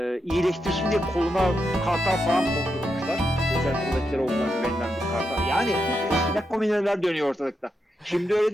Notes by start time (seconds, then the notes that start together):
0.30 E2 E3
0.65 D2 E3 G3 B3 E4
0.85 G4
1.02 C#2 B2 G3 G4
1.21 G4 G#4
1.38 B1 E3 G3 B3 E4 A4
1.56 G4 B4
1.74 A1 A2 E3 C#5
1.92 E4 E5
2.10 E3 A3 C#4 E4 F#5
2.28 C#4 E4 G4 D#5
2.45 E1 G2 A3 E5
2.65 G4 A4
2.83 F#2 A3 C#5
3.02 G4 E5
3.18 E1 E2 E3 G5
3.38 E4 E5
3.54 E3 G3 B3 E4 B4
3.74 F#4 G4
3.91 D2 D3
4.27 D3 A3 D4 F#4 C#5
4.47 D4 F#4 A#4
4.64 E2 E3 B4
4.83 E4 C#5
5.00 E3 G3 B3 E4 D5
5.19 B3 E4 G4 G5
5.37 E2 G3
5.56 E4 G4
5.74 E3 G3 B3 E4 B4
5.93 B3
6.10 E2 B2 E3 G3 B3 E4 B4 G5
6.14 E4 G4